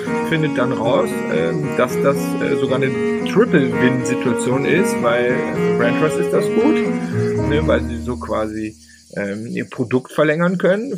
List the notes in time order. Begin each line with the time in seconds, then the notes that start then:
0.06 D#3 A#3
0.32 C#4 A#4
0.59 A#3
0.84 C#3 F#4
0.97 G#3
1.11 A#3
1.37 D#3 F#4
1.63 D#3 A#3
1.89 F3 G#4
2.15 B3 C#4
2.42 G#4
2.68 D#3 G#3
2.81 A#3
2.94 G#4
3.20 F3 B3
3.46 F3 G#4
3.72 D#3 A#3
3.99 C#4 A#4
4.25 A#3
4.51 C#3 F#4
4.64 G#3
4.77 A#3
5.03 D#3 F#4
5.29 D#3 A#3
5.55 F3 G#4
5.81 B3 C#4
6.08 G#4
6.34 D#3 G#3
6.47 A#3
6.60 G#4
6.86 F3 B3
7.12 A#2 G#4
7.38 D#2 D#4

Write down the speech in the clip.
findet dann raus, ähm, dass das äh, sogar eine Triple-Win-Situation ist, weil äh, für Brand Trust ist das gut, ne, weil sie so quasi ähm, ihr Produkt verlängern können.